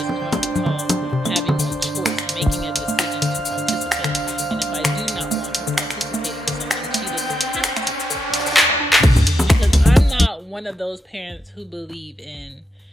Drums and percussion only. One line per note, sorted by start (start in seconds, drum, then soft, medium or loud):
0.09 low bongo soft
0.32 open hi-hat soft
0.32 low bongo medium
0.32 shaker soft
0.43 open hi-hat medium
0.56 low conga medium
0.56 shaker soft
0.66 low bongo soft
0.79 shaker soft
0.89 open hi-hat medium
0.89 low bongo medium
0.89 low conga medium
0.89 shaker soft
1.25 low bongo soft
1.25 claves medium
1.25 shaker soft
1.36 open hi-hat medium
1.49 low bongo medium
1.59 tambourine medium
1.59 shaker medium
1.72 shaker soft
1.82 open hi-hat medium
1.82 tambourine medium
1.95 shaker soft
2.05 finger snap medium
2.05 snare loud
2.05 tambourine medium
2.05 shaker medium
2.18 finger snap medium
2.18 snare soft
2.18 open hi-hat soft
2.18 shaker soft
2.29 open hi-hat medium
2.29 tambourine medium
2.42 shaker soft
2.51 tambourine medium
2.51 shaker medium
2.76 open hi-hat medium
2.76 tambourine medium
2.88 shaker soft
2.99 finger snap medium
2.99 snare loud
2.99 tambourine medium
2.99 shaker medium
3.12 shaker soft
3.22 open hi-hat medium
3.22 tambourine medium
3.35 shaker soft
3.45 tambourine medium
3.45 shaker medium
3.58 shaker soft
3.68 open hi-hat medium
3.68 tambourine medium
3.81 shaker soft
3.91 finger snap loud
3.91 snare loud
3.91 tambourine medium
3.91 shaker medium
4.04 finger snap medium
4.04 open hi-hat soft
4.04 shaker soft
4.15 open hi-hat medium
4.15 tambourine medium
4.27 snare medium
4.27 shaker soft
4.38 tambourine medium
4.38 shaker medium
4.62 open hi-hat medium
4.62 tambourine medium
4.74 shaker soft
4.84 finger snap loud
4.84 snare loud
4.84 tambourine medium
4.84 shaker medium
4.98 shaker soft
5.08 open hi-hat medium
5.08 tambourine medium
5.21 shaker soft
5.31 tambourine medium
5.31 shaker medium
5.44 shaker soft
5.54 open hi-hat loud
5.54 tambourine medium
5.67 shaker soft
5.77 finger snap loud
5.77 snare loud
5.77 tambourine medium
5.77 shaker medium
5.91 finger snap medium
5.91 snare soft
5.91 open hi-hat soft
5.91 shaker soft
6.00 open hi-hat loud
6.00 tambourine medium
6.14 shaker soft
6.24 tambourine medium
6.24 shaker medium
6.47 open hi-hat loud
6.47 tambourine medium
6.60 shaker soft
6.71 finger snap loud
6.71 snare loud
6.71 tambourine medium
6.71 shaker medium
6.84 shaker soft
6.94 open hi-hat loud
6.94 tambourine medium
7.07 shaker soft
7.18 tambourine medium
7.18 shaker soft
7.30 shaker soft
7.41 open hi-hat loud
7.41 tambourine medium
7.53 shaker soft
7.64 finger snap medium
7.64 snare loud
7.64 tambourine loud
7.64 shaker medium
7.77 finger snap medium
7.77 open hi-hat soft
7.77 shaker soft
7.87 open hi-hat loud
7.87 tambourine medium
7.99 snare medium
7.99 shaker soft
8.10 tambourine medium
8.10 shaker medium
8.33 snare medium
8.33 open hi-hat loud
8.33 tambourine medium
8.40 snare medium
8.40 tambourine medium
8.46 snare medium
8.46 tambourine medium
8.46 shaker soft
8.51 snare medium
8.51 tambourine medium
8.57 clap loud
8.93 clap medium
9.03 kick loud
9.03 crash loud
9.03 tambourine medium
9.03 shaker medium
9.16 low bongo soft
9.16 shaker soft
9.26 open hi-hat loud
9.26 tambourine medium
9.39 low bongo medium
9.39 shaker soft
9.50 finger snap loud
9.50 kick loud
9.50 snare loud
9.50 tambourine loud
9.50 shaker medium
9.63 snare soft
9.63 open hi-hat soft
9.63 shaker soft
9.73 open hi-hat medium
9.73 tambourine medium
9.73 low bongo soft
9.73 claves medium
9.86 low conga loud
9.86 shaker soft
9.96 kick loud
9.96 tambourine medium
9.96 low bongo medium
9.96 shaker medium
10.09 shaker soft
10.20 open hi-hat loud
10.20 tambourine medium
10.20 low conga medium